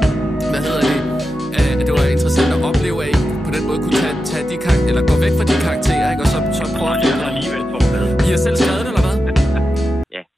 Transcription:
0.01 picked electric bass G#1, clean electric guitar G#2 D#3 F#3 B3 D#4, analog synth pad D#3 F#3 B3 F#4, tine electric piano G#3 D#4 F#4 A#4, soft synth lead D#5, kick, closed hi-hat
0.10 tine electric piano B4
0.40 clean electric guitar F#3 B3 D#4, closed hi-hat
0.62 snare
0.79 clean electric guitar G#2 D#3 F#3 B3 D#4, snare, closed hi-hat
1.18 clean electric guitar F#3 B3 D#4, soft synth lead C#5, closed hi-hat
1.39 closed hi-hat
1.56 picked electric bass B1, clean electric guitar D#3 F#3 B3 D#4, tine electric piano G#3 D#4 F#4 B4, soft synth lead B4, kick, closed hi-hat
1.94 picked electric bass D#2, clean electric guitar F#3 B3 D#4, kick
1.98 closed hi-hat
2.17 closed hi-hat
2.35 clean electric guitar G#2 D#3 F#3 B3 D#4, snare, closed hi-hat
2.74 picked electric bass G1, clean electric guitar F#3 B3 D#4, soft synth lead A4, kick, closed hi-hat
3.12 picked electric bass G#1, clean electric guitar G#2 D#3 F#3 B3 D#4, tine electric piano G#3 D#4 F#4 B4, soft synth lead G#4, kick, closed hi-hat
3.51 clean electric guitar F#3 B3 D#4, closed hi-hat
3.91 clean electric guitar G#2 D#3 F#3 B3 D#4, snare, closed hi-hat
4.30 clean electric guitar F#3 B3 D#4, soft synth lead B4, closed hi-hat
4.67 picked electric bass B1, clean electric guitar D#3 F#3 B3 D#4, tine electric piano G#3 D#4 F#4 B4, kick, closed hi-hat
5.08 picked electric bass D#2, clean electric guitar F#3 B3 D#4, kick, closed hi-hat
5.27 closed hi-hat
5.46 clean electric guitar G#2 D#3 F#3 B3 D#4, soft synth lead D#5, snare, closed hi-hat
5.85 picked electric bass G1, clean electric guitar F#3 B3 D#4, soft synth lead F#5, kick, closed hi-hat
6.22 picked electric bass G#1, clean electric guitar G#2 C#3 F#3 B3 E4, tine electric piano G#3 E4 F#4 C#5, analog synth pad C#4 E4, soft synth lead E5, kick, closed hi-hat
6.62 clean electric guitar F#3 B3 E4, closed hi-hat
7.01 clean electric guitar G#2 C#3 F#3 B3 E4, snare, closed hi-hat
7.40 clean electric guitar F#3 B3 E4, closed hi-hat
7.45 soft synth lead C#5
7.79 picked electric bass B1, clean electric guitar C#3 F#3 B3 E4, tine electric piano G3 E4 F#4 C#5, soft synth lead B4, kick, closed hi-hat
7.85 tine electric piano G#3
8.18 picked electric bass D#2, clean electric guitar F#3 B3 E4, kick, closed hi-hat
8.57 clean electric guitar G#2 C#3 F#3 B3 E4, snare, closed hi-hat
8.96 picked electric bass C2, clean electric guitar F#3 B3 E4, soft synth lead A4, kick, closed hi-hat
9.34 picked electric bass C#2, analog synth pad C#3 B3 E4, clean electric guitar C#3 G#3 B3 E4, tine electric piano G#3 C#4 E4 B4, soft synth lead G#4, kick, closed hi-hat
9.74 clean electric guitar G#3 B3 E4, closed hi-hat

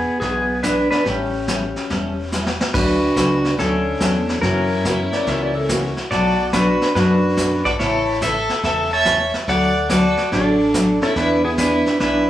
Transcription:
Already playing: pedal steel guitar B3 G#4
0.20 fretless electric bass B1, steel-string acoustic guitar E3 B3 D4 G#4, pedal steel guitar B3 G#4, brush sweep, kick, snare
0.63 steel-string acoustic guitar E3 B3 D4 G#4, pedal steel guitar D4 B4, kick, snare, hi-hat pedal
0.91 pedal steel guitar D4 B4, snare
1.05 fretless electric bass A1, steel-string acoustic guitar E3 G3 C#4 E4 A4, pedal steel guitar C#4 G4, brush sweep, kick, snare
1.48 steel-string acoustic guitar E3 G3 C#4 E4 A4, kick, snare, hi-hat pedal
1.76 snare
1.90 fretless electric bass E1, steel-string acoustic guitar E3 G3 C#4 E4 A4, brush sweep, kick, snare
2.32 steel-string acoustic guitar E3 G3 C#4 E4 A4, snare, hi-hat pedal
2.46 snare
2.60 snare
2.74 fretless electric bass D2, steel-string acoustic guitar D3 F#3 A3 C#4 F#4, pedal steel guitar D4 B4, fiddle F#4, brush sweep, kick, snare, crash
3.15 fretless electric bass C#2, steel-string acoustic guitar D3 F#3 A3 C#4 F#4, kick, snare, hi-hat pedal
3.44 snare
3.57 fretless electric bass D2, steel-string acoustic guitar D3 F#3 A3 C#4 F#4, pedal steel guitar C#4 A4, fiddle D4, brush sweep, kick, snare
4.00 fretless electric bass E2, steel-string acoustic guitar D3 F#3 A3 C#4 F#4, kick, snare, hi-hat pedal
4.29 snare
4.42 fretless electric bass F#2, steel-string acoustic guitar C#3 E3 A#3 C#4 F#4, pedal steel guitar C#4 A#4, fiddle E4, brush sweep, kick, snare
4.85 steel-string acoustic guitar C#3 E3 A#3 C#4 F#4, kick, snare, hi-hat pedal
5.12 electric slide guitar D5, snare
5.27 fretless electric bass C#2, steel-string acoustic guitar C#3 E3 A#3 C#4 F#4, electric slide guitar E5, brush sweep, kick, snare
5.41 electric slide guitar D5
5.55 electric slide guitar A4
5.69 steel-string acoustic guitar C#3 E3 A#3 C#4 F#4, electric slide guitar F#4, kick, snare, hi-hat pedal
5.97 snare
6.10 fretless electric bass B1, steel-string acoustic guitar B2 F#3 A3 D4 F#4, pedal steel guitar F#4 D5, fiddle A4, brush sweep, kick, snare
6.53 steel-string acoustic guitar B2 F#3 A3 D4 F#4, pedal steel guitar D4 B4, fiddle F#4, kick, snare, hi-hat pedal
6.81 snare
6.95 fretless electric bass F#2, steel-string acoustic guitar B2 F#3 A3 D4 F#4, pedal steel guitar D4 B4, fiddle F#4, brush sweep, kick, snare
7.37 steel-string acoustic guitar B2 F#3 A3 D4 F#4, kick, snare, hi-hat pedal
7.65 pedal steel guitar F#4 D5, fiddle A4, kick, snare
7.79 fretless electric bass A1, steel-string acoustic guitar C#3 E3 A3 C#4 A4, pedal steel guitar E4 C#5, fiddle A4, brush sweep, kick, snare
8.21 steel-string acoustic guitar C#3 E3 A3 C#4 A4, fiddle A4, pedal steel guitar A4 E5, kick, snare, hi-hat pedal
8.49 snare
8.63 fretless electric bass E1, steel-string acoustic guitar C#3 E3 A3 C#4 A4, fiddle A4, pedal steel guitar A4 E5, brush sweep, kick, snare
8.92 pedal steel guitar C#5 A5, fiddle E5
9.05 steel-string acoustic guitar C#3 E3 A3 C#4 A4, kick, snare, hi-hat pedal
9.34 snare
9.47 fretless electric bass D2, steel-string acoustic guitar D3 F#3 A3 D4 F#4, pedal steel guitar A4 F#5, fiddle D5, brush sweep, kick, snare
9.89 steel-string acoustic guitar D3 F#3 A3 D4 F#4, pedal steel guitar F#4 D5, fiddle A4, kick, snare, hi-hat pedal
10.17 snare
10.31 fretless electric bass A1, steel-string acoustic guitar D3 F#3 A3 D4 F#4, fiddle D4, pedal steel guitar D4 A4, brush sweep, kick, snare
10.74 steel-string acoustic guitar D3 F#3 A3 D4 F#4, kick, snare, hi-hat pedal
11.02 pedal steel guitar C#4 A4, fiddle E4, snare
11.15 fretless electric bass E2, steel-string acoustic guitar E3 B3 D4 G#4, pedal steel guitar D4 B4, fiddle E4, brush sweep, kick, snare
11.45 pedal steel guitar B3 G#4, fiddle E4
11.57 steel-string acoustic guitar E3 B3 D4 G#4, pedal steel guitar D4 B4, fiddle E4, kick, snare, hi-hat pedal
11.86 snare
11.99 fretless electric bass B1, steel-string acoustic guitar E3 B3 D4 G#4, pedal steel guitar D4 B4, fiddle E4, brush sweep, kick, snare

